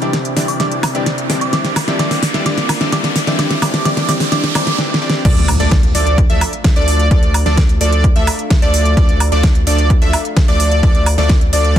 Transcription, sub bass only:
0.02 0.34 C2 medium
0.37 0.58 C2 loud
0.60 0.92 C2 loud
0.95 1.27 C2 loud
1.30 1.51 C2 loud
1.53 1.85 A#1 medium
2.00 2.32 A#1 medium
2.34 2.44 A#1 loud
2.46 2.79 A#1 loud
2.93 3.25 A#1 loud
3.27 3.37 A#1 loud
3.39 3.60 A#1 loud
3.62 3.83 A#1 loud
3.85 4.06 A#1 loud
4.09 4.30 A#1 loud
4.32 4.53 A#1 loud
4.55 4.76 A#1 medium
5.25 5.58 D2 loud
5.60 5.92 D2 loud
5.95 6.27 D2 medium
6.30 6.42 D2 loud
6.76 7.09 D2 loud
7.11 7.44 D2 loud
7.46 7.79 D2 loud
7.81 8.13 D2 medium
8.16 8.28 D2 loud
8.62 8.95 D2 loud
8.97 9.30 D2 loud
9.32 9.65 D2 loud
9.67 9.99 D2 loud
10.02 10.14 D2 medium
10.48 10.81 D2 loud
10.83 11.16 D2 loud
11.18 11.51 D2 medium
11.53 11.79 D2 loud

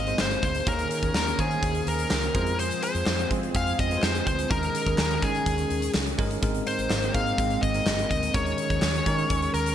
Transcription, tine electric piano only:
0.00 0.69 G#2 medium
0.00 0.07 A#3 medium
0.00 0.07 D#4 medium
0.00 0.07 G#4 medium
0.00 0.08 C5 medium
0.07 0.62 A#3 medium
0.07 0.63 D#4 medium
0.07 0.63 G#4 medium
0.07 0.63 C5 medium
0.67 1.35 D#3 medium
0.67 1.34 A#3 medium
0.67 1.34 D#4 medium
0.67 1.34 G#4 medium
0.67 1.34 C#5 medium
1.39 2.28 A#3 medium
1.39 2.28 D#4 medium
1.39 2.28 G#4 medium
1.39 2.29 C5 medium
2.35 3.24 G#3 medium
2.35 3.24 C4 medium
2.35 3.24 F4 medium
2.35 3.24 C5 medium
3.30 3.86 G#3 medium
3.30 3.87 C4 medium
3.30 3.87 F4 medium
3.30 3.87 C5 medium
3.91 4.46 G#3 medium
3.91 4.47 C4 medium
3.91 4.47 F4 medium
3.91 3.97 B4 medium
3.97 4.50 C5 medium
4.50 5.19 D#3 medium
4.50 5.18 G#3 medium
4.50 5.18 C#4 medium
4.50 5.18 D#4 medium
4.50 5.18 A#4 medium
5.22 6.12 G#3 medium
5.22 6.12 C#4 medium
5.22 6.12 D#4 medium
5.22 6.12 A#4 medium
6.18 6.41 G#3 medium
6.18 6.41 C#4 medium
6.18 6.41 D#4 medium
6.18 6.41 A#4 loud
6.42 7.11 G#2 medium
6.42 7.09 G#3 medium
6.42 7.10 C4 medium
6.42 7.10 D#4 medium
6.42 7.10 A#4 medium
7.14 7.70 G#3 medium
7.14 7.71 C4 medium
7.14 7.71 D#4 medium
7.14 7.71 G#4 medium
7.74 8.30 G#3 medium
7.74 8.31 C4 medium
7.74 8.31 D#4 medium
7.74 8.31 A#4 medium
8.35 9.03 D#3 medium
8.35 9.02 G#3 medium
8.35 9.02 C#4 medium
8.35 9.02 D#4 medium
8.35 9.02 A#4 medium
9.07 9.74 G#3 medium
9.07 9.74 C#4 medium
9.07 9.74 D#4 medium
9.07 9.74 A#4 medium

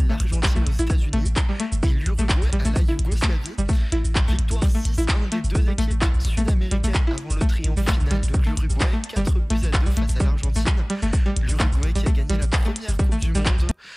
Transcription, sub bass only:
0.20 0.31 A1 loud
0.33 0.52 A1 medium
0.56 0.65 B1 medium
0.67 0.77 A1 loud
0.79 0.88 A1 medium
1.13 1.24 A1 medium
1.26 1.35 A1 loud
1.72 1.81 G1 loud
2.06 2.17 A1 loud
2.19 2.38 A1 medium
2.42 2.51 B1 medium
2.53 2.63 A1 loud
2.65 2.74 A1 medium
2.99 3.10 A1 medium
3.12 3.21 A1 loud
3.58 3.67 G1 loud
3.92 4.03 A1 loud
4.05 4.24 A1 medium
4.28 4.37 B1 medium
4.39 4.49 A1 loud
4.51 4.60 A1 medium
4.85 4.96 A1 medium
4.98 5.07 A1 loud
5.44 5.53 G1 loud
5.78 5.89 A1 loud
5.91 6.10 A1 medium
6.14 6.23 B1 medium
6.25 6.35 A1 loud
6.37 6.46 A1 medium
6.71 6.82 A1 medium
6.84 6.93 A1 loud
7.30 7.39 G1 loud
7.64 7.75 A1 loud
7.77 7.96 A1 medium
8.00 8.09 B1 medium
8.11 8.21 A1 loud
8.23 8.32 A1 loud
8.57 8.68 A1 medium
8.70 8.79 A1 loud
9.16 9.25 G1 loud
9.51 9.61 A1 loud
9.63 9.82 A1 medium
9.86 9.95 B1 medium
9.97 10.07 A1 loud
10.09 10.18 A1 medium
10.43 10.54 A1 medium
10.56 10.65 A1 loud
11.03 11.12 G1 loud
11.37 11.47 A1 loud
11.49 11.68 A1 medium
11.72 11.81 B1 medium
11.83 11.94 A1 loud
11.95 12.05 A1 medium
12.30 12.40 A1 medium
12.42 12.51 A1 loud
12.88 12.98 G1 loud
13.23 13.33 A1 medium
13.35 13.54 A1 medium
13.58 13.67 B1 medium

